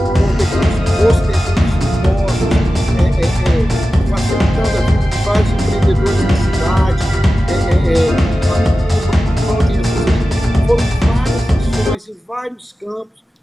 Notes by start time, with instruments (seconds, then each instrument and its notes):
Already playing: grand piano B3 D4 F4 G4 B4, string machine G4 F5 B5
0.05 fm bass G1, shaker
0.15 fm bass F2, grand piano A3 C4 D#4 F4 A4, string machine A4 F5 D#6, kick, closed hi-hat, crash, maracas, shaker
0.28 closed hi-hat, high conga, maracas, shaker
0.39 fm bass F1, open hi-hat, shaker
0.51 fm bass F1, grand piano A3 C4 D#4 F4 C5, closed hi-hat, maracas, shaker
0.62 fm bass F2, kick, snare, closed hi-hat, maracas, shaker
0.76 closed hi-hat, low conga, maracas, shaker
0.86 fm bass F1, kick, open hi-hat, shaker
0.99 fm bass F1, closed hi-hat, high conga, shaker, maracas
1.10 fm bass F2, grand piano A3 C4 D#4 F4 A4, kick, closed hi-hat, maracas, shaker
1.23 closed hi-hat, maracas, shaker
1.33 fm bass F1, open hi-hat, shaker
1.46 fm bass F1, closed hi-hat, maracas, shaker
1.57 fm bass F2, kick, snare, closed hi-hat, high conga, shaker, maracas
1.70 grand piano A3 A#3 D4 F4 A4, closed hi-hat, maracas, shaker
1.80 fm bass A#1, string machine A5 D6, open hi-hat, low conga, shaker
1.94 fm bass A#1, closed hi-hat, maracas, shaker
2.04 fm bass A#2, grand piano A#3 D4 F4 A4 A#4, kick, closed hi-hat, maracas, shaker
2.17 closed hi-hat, high conga, maracas, shaker
2.28 fm bass A#1, open hi-hat, shaker
2.40 fm bass A#1, grand piano A3 A#3 D4 F4 A4, closed hi-hat, low conga, maracas, shaker
2.51 fm bass A#2, kick, snare, closed hi-hat, maracas, shaker
2.65 closed hi-hat, low conga, shaker, maracas
2.75 fm bass A#1, kick, open hi-hat, shaker
2.88 fm bass A#1, closed hi-hat, high conga, maracas, shaker
2.99 fm bass A#2, grand piano A3 A#3 D4 F4 A4, kick, closed hi-hat, maracas, shaker
3.12 fm bass A#1, closed hi-hat, maracas, shaker
3.22 fm bass A#1, kick, open hi-hat, shaker
3.35 fm bass A#1, closed hi-hat, maracas, shaker
3.45 fm bass A#2, kick, snare, closed hi-hat, high conga, maracas, shaker
3.59 closed hi-hat, maracas, shaker
3.70 fm bass A#1, grand piano A3 A#3 D4 F4 A#4, open hi-hat, shaker
3.83 fm bass A#1, closed hi-hat, maracas, shaker
3.93 fm bass G#2, grand piano G#3 A#3 C4 D#4 G4, string machine G5 C6, kick, closed hi-hat, maracas, shaker
4.06 closed hi-hat, high conga, maracas, shaker
4.17 fm bass G#1, open hi-hat, shaker
4.29 fm bass G#1, grand piano G#3 A#3 C4 D#4 G#4, closed hi-hat, maracas, shaker
4.40 fm bass G#2, kick, snare, closed hi-hat, maracas, shaker
4.54 closed hi-hat, low conga, maracas, shaker
4.64 fm bass G#1, kick, open hi-hat, shaker
4.77 fm bass G#1, closed hi-hat, high conga, maracas, shaker
4.88 fm bass G#2, grand piano G#3 A#3 C4 D#4 G4, kick, closed hi-hat, maracas, shaker
5.01 closed hi-hat, maracas, shaker
5.12 fm bass G#1, open hi-hat, shaker
5.24 fm bass G#1, closed hi-hat, maracas, shaker
5.35 fm bass G#2, kick, snare, closed hi-hat, high conga, maracas, shaker
5.47 grand piano G3 B3 D4 F4 G4, closed hi-hat, maracas, shaker
5.59 fm bass G1, string machine G4 F5 B5, open hi-hat, low conga, shaker
5.72 fm bass G1, closed hi-hat, maracas, shaker
5.82 fm bass G2, grand piano G3 B3 D4 F4 A4, kick, closed hi-hat, maracas, shaker
5.95 closed hi-hat, high conga, maracas, shaker
6.06 fm bass G1, open hi-hat, shaker
6.18 fm bass G1, grand piano G3 B3 D4 F4 G4, closed hi-hat, low conga, maracas, shaker
6.29 fm bass G2, kick, snare, closed hi-hat, maracas, shaker
6.43 closed hi-hat, low conga, maracas, shaker
6.53 fm bass G1, kick, open hi-hat, shaker
6.65 fm bass G1, closed hi-hat, high conga, maracas, shaker
6.76 fm bass G2, grand piano G3 B3 D4 F4 G4, kick, closed hi-hat, maracas, shaker
6.90 fm bass G1, closed hi-hat, maracas, shaker
7.00 fm bass G1, kick, open hi-hat, shaker
7.13 fm bass G1, closed hi-hat, maracas, shaker
7.24 fm bass G2, kick, snare, closed hi-hat, high conga, maracas, shaker
7.37 closed hi-hat, maracas, shaker
7.48 fm bass G1, grand piano G3 B3 D4 F4 A4, open hi-hat, shaker
7.61 fm bass G1, closed hi-hat, maracas, shaker
7.71 fm bass F2, grand piano A3 C4 D#4 F4 A4, string machine A4 D#6, kick, closed hi-hat, maracas, shaker
7.84 closed hi-hat, high conga, maracas, shaker
7.95 fm bass F1, open hi-hat, shaker
8.07 fm bass F1, grand piano A3 C4 D#4 F4 C5, closed hi-hat, maracas, shaker
8.18 fm bass F2, kick, snare, closed hi-hat, maracas, shaker
8.31 closed hi-hat, low conga, maracas, shaker
8.42 fm bass F1, kick, open hi-hat, shaker
8.55 fm bass F1, closed hi-hat, high conga, maracas, shaker
8.65 fm bass F2, grand piano A3 C4 D#4 F4 A4, kick, closed hi-hat, maracas, shaker
8.78 closed hi-hat, maracas, shaker
8.90 fm bass F1, open hi-hat, shaker
9.02 fm bass F1, closed hi-hat, maracas, shaker
9.13 fm bass F2, kick, snare, closed hi-hat, high conga, maracas, shaker
9.25 grand piano A3 A#3 D4 F4 A4, closed hi-hat, maracas, shaker
9.37 fm bass A#1, string machine A5 D6, open hi-hat, low conga, shaker
9.49 fm bass A#1, closed hi-hat, maracas, shaker
9.60 fm bass A#2, grand piano A#3 D4 F4 A4 A#4, kick, closed hi-hat, maracas, shaker
9.72 closed hi-hat, high conga, maracas, shaker
9.84 fm bass A#1, open hi-hat, shaker
9.96 fm bass A#1, grand piano A3 A#3 D4 F4 A4, closed hi-hat, low conga, maracas, shaker
10.07 fm bass A#2, kick, snare, closed hi-hat, maracas, shaker
10.20 closed hi-hat, low conga, maracas, shaker
10.31 fm bass A#1, kick, open hi-hat, shaker
10.43 fm bass A#1, closed hi-hat, high conga, maracas, shaker
10.54 fm bass A#2, grand piano A3 A#3 D4 F4 A4, kick, closed hi-hat, maracas, shaker
10.68 fm bass A#1, closed hi-hat, shaker, maracas
10.78 fm bass A#1, kick, open hi-hat, shaker
10.91 fm bass A#1, closed hi-hat, maracas, shaker
11.02 fm bass A#2, kick, snare, closed hi-hat, high conga, maracas, shaker
11.15 closed hi-hat, maracas, shaker
11.25 fm bass A#1, grand piano A3 A#3 D4 F4 A#4, open hi-hat, shaker
11.38 fm bass A#1, closed hi-hat, maracas, shaker
11.49 fm bass G#2, grand piano G#3 A#3 C4 D#4 G4, string machine G5 C6, kick, closed hi-hat, maracas, shaker
11.62 closed hi-hat, high conga, maracas, shaker
11.73 fm bass G#1, open hi-hat, shaker
11.85 fm bass G#1, grand piano G#3 A#3 C4 D#4 G#4, closed hi-hat, maracas, shaker